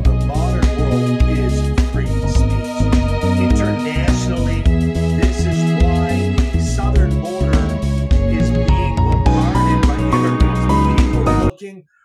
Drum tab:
CC |----------------|----------------|----------------|----------------|
HH |xxoxxxoxxxoxxxox|xxoxxxoxxxoxxxox|xxoxxxoxxxoxxxox|xxoxxxox--------|
CP |----x-------x---|----x-------x---|----x-------x---|----x-----------|
SD |----o-------o---|----o-------o---|----o-------o---|----o---o-------|
T1 |----------------|----------------|----------------|----------oo----|
T2 |----------------|----------------|----------------|------------o---|
FT |----------------|----------------|----------------|--------------oo|
BD |o---o---o---o---|o---o---o---o---|o---o---o---o---|o---o---o---o---|

CC |x---------------|
HH |-xoxxxoxxxoxxxox|
CP |----x-------x---|
SD |----o-------o---|
T1 |----------------|
T2 |----------------|
FT |----------------|
BD |o---o---o---o---|